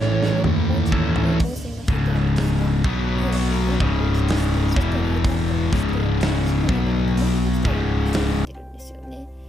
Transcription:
Already playing: picked electric bass A2, overdriven electric guitar A2 E3 A3 C#4 E4 A4, distorted electric guitar E3 A3, lead electric guitar C#5
0.00 distorted electric guitar A2
0.23 snare
0.44 picked electric bass D#2, distorted electric guitar A2 E3 A3, mid tom
0.92 overdriven electric guitar A2 E3 A3 C#4 E4 A4, kick
1.16 floor tom
1.40 kick, open hi-hat
1.88 picked electric bass C#1, overdriven electric guitar C#2 G#2 C#3, kick
2.14 snare
2.36 snare, open hi-hat
2.84 picked electric bass B1, overdriven electric guitar B2 F#3 B3, kick
3.33 open hi-hat
3.80 picked electric bass C#1, overdriven electric guitar C#2 G#2 C#3, kick
4.29 snare, open hi-hat
4.76 picked electric bass E1, overdriven electric guitar E2 B2 E3, kick
5.25 kick, open hi-hat
5.72 picked electric bass C#1, overdriven electric guitar C#2 G#2 C#3, kick
6.21 snare, open hi-hat
6.68 picked electric bass B1, overdriven electric guitar B2 F#3 B3, kick
7.17 open hi-hat
7.65 picked electric bass C#1, overdriven electric guitar C#2 G#2 C#3, kick
8.13 snare, open hi-hat

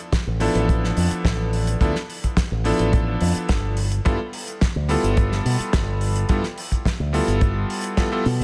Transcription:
0.12 kick, snare, closed hi-hat
0.27 fingered electric bass A1
0.40 electric grand piano F3 B3 D4 E4 A4, open hi-hat
0.55 fingered electric bass A1, closed hi-hat
0.69 kick, closed hi-hat
0.84 snare
0.97 fingered electric bass F2, open hi-hat
1.11 muted fingered electric bass stroke, closed hi-hat
1.25 fingered electric bass A1, kick, snare, closed hi-hat
1.53 open hi-hat
1.67 closed hi-hat
1.81 fingered electric bass D2, electric grand piano F3 B3 D4 E4 A4, kick, closed hi-hat
1.95 snare
2.10 open hi-hat
2.24 kick, closed hi-hat
2.37 kick, snare, closed hi-hat
2.51 fingered electric bass A1
2.64 electric grand piano F3 B3 D4 E4 A4, open hi-hat
2.79 fingered electric bass A1, closed hi-hat
2.93 kick, closed hi-hat
3.21 fingered electric bass F2, open hi-hat
3.35 muted fingered electric bass stroke, closed hi-hat
3.49 fingered electric bass G1, kick, snare, closed hi-hat
3.77 open hi-hat
3.92 closed hi-hat
4.05 fingered electric bass G2, electric grand piano G3 B3 E4 F4 A4, kick, closed hi-hat
4.33 open hi-hat
4.48 closed hi-hat
4.61 kick, snare, closed hi-hat
4.76 fingered electric bass D2
4.89 electric grand piano G3 B3 E4 F4 A4, open hi-hat
5.04 fingered electric bass G1, closed hi-hat
5.17 kick, closed hi-hat
5.32 snare
5.45 fingered electric bass B2, open hi-hat
5.60 muted fingered electric bass stroke, closed hi-hat
5.73 fingered electric bass G1, kick, snare, closed hi-hat
6.01 open hi-hat
6.16 closed hi-hat
6.29 fingered electric bass G2, electric grand piano G3 B3 E4 F4 A4, kick, closed hi-hat
6.43 snare
6.58 open hi-hat
6.72 kick, closed hi-hat
6.85 kick, snare, closed hi-hat
7.00 fingered electric bass D2
7.13 electric grand piano G3 B3 E4 F4 A4, open hi-hat
7.28 fingered electric bass G1, closed hi-hat
7.41 kick, closed hi-hat
7.70 open hi-hat
7.84 closed hi-hat
7.97 electric grand piano G3 B3 E4 F4 A4, kick, snare, closed hi-hat
8.12 electric grand piano G3 B3 E4 F4 A4
8.26 fingered electric bass B2, open hi-hat

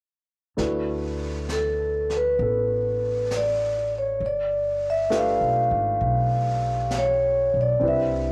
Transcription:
0.57 upright bass D2, grand piano A3 D4 E4 F#4 B4, brush sweep, snare
1.49 vibraphone A4, snare, hi-hat pedal
2.10 snare
2.17 vibraphone B4
2.39 upright bass A1, grand piano B3 A4, brush sweep
3.31 snare, hi-hat pedal
3.37 vibraphone D5
3.99 vibraphone C#5
4.20 upright bass G1, brush sweep
4.26 vibraphone D5
4.90 vibraphone E5
5.10 grand piano A3 D4 F4 G4 B4, snare, hi-hat pedal
5.17 vibraphone F5
5.41 upright bass B1
5.71 upright bass G#1
6.01 upright bass B1, brush sweep
6.91 snare, hi-hat pedal
6.98 vibraphone C#5
7.54 upright bass B1
7.61 vibraphone D5
7.79 upright bass C2, grand piano C4 D4 E4 G4, brush sweep
7.85 grand piano B4, vibraphone E5

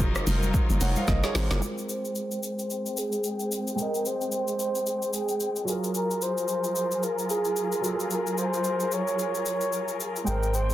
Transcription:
Already playing: log drum bass F1, string section F#3 D#4 F4 A#4, grand piano F#3 F4 G#4 A#4 C5 C#5
0.00 kick
0.15 cross-stick, shaker
0.27 log drum bass F1, open hi-hat, high conga, low conga, shaker
0.43 high conga, shaker
0.54 kick, shaker
0.70 log drum bass F#1, high conga, shaker
0.81 log drum bass F1, grand piano C#5 F#5, open hi-hat, shaker
0.96 grand piano C5 F5, high conga, shaker
1.08 log drum bass F#1, grand piano A#4 D#5, kick, snare, high conga, low conga, shaker
1.23 grand piano G#4 C#5, snare, shaker
1.35 log drum bass G#1, grand piano F#4, snare, open hi-hat, high conga, low conga, shaker
1.51 log drum bass F#1, grand piano F4 A#4, snare, shaker
1.59 grand piano G#3 G5, string section G#3 C4 G5, soft synth lead A#4, shaker
1.66 grand piano C5
1.78 shaker
1.89 soft synth lead C5, shaker
2.05 shaker
2.16 shaker
2.31 shaker
2.43 soft synth lead C5, shaker
2.59 shaker
2.70 shaker
2.86 shaker
2.97 soft synth lead G#4, shaker
3.12 shaker
3.24 shaker
3.40 shaker
3.52 shaker
3.67 shaker
3.75 grand piano G#3 G5, soft synth lead A#4, shaker
3.80 grand piano A#4 D#5
3.94 shaker
4.06 soft synth lead C5, shaker
4.21 shaker
4.32 shaker
4.48 shaker
4.59 soft synth lead C5, shaker
4.75 shaker
4.87 shaker
5.02 shaker
5.13 soft synth lead G#4, shaker
5.29 shaker
5.40 shaker
5.56 shaker
5.65 grand piano F#3 F4, string section F#3 F4 G#4 A#4, shaker
5.69 grand piano G#4 A#4
5.84 shaker
5.95 soft synth lead A#4, shaker
6.11 shaker
6.22 soft synth lead C5, shaker
6.38 shaker
6.48 shaker
6.64 shaker
6.76 soft synth lead C5, shaker
6.91 shaker
7.03 soft synth lead A#4, shaker
7.19 shaker
7.30 soft synth lead G#4, shaker
7.45 shaker
7.56 shaker
7.72 shaker
7.81 grand piano F#3 F4, shaker
7.86 grand piano G#4 A4
7.94 grand piano A#4
8.00 shaker
8.11 soft synth lead A#4, shaker
8.27 shaker
8.38 soft synth lead C5, shaker
8.54 shaker
8.64 shaker
8.80 shaker
8.92 soft synth lead C#5, shaker
9.08 shaker
9.19 shaker
9.35 shaker
9.46 soft synth lead C#5, shaker
9.61 shaker
9.73 shaker
9.88 shaker
10.00 shaker
10.16 shaker
10.24 sub bass G#1, grand piano G#3 G5, string section G#3 C4 G5, soft synth lead A#4, shaker
10.29 grand piano A#4 C5
10.43 shaker
10.54 soft synth lead C5, shaker
10.70 shaker

